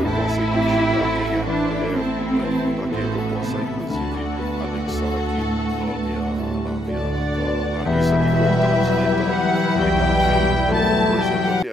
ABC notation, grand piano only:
X:1
M:4/4
L:1/8
Q:1/4=62
K:Em
V:1 name="Grand piano" clef=bass
A,, C [EA] E, C E, [EA] C, | D,, B, [FA] A,, B, A,, [FA] B, | (3E,, B,, G, (3F, G F, (3E,, B,, G, (3F, G F, |]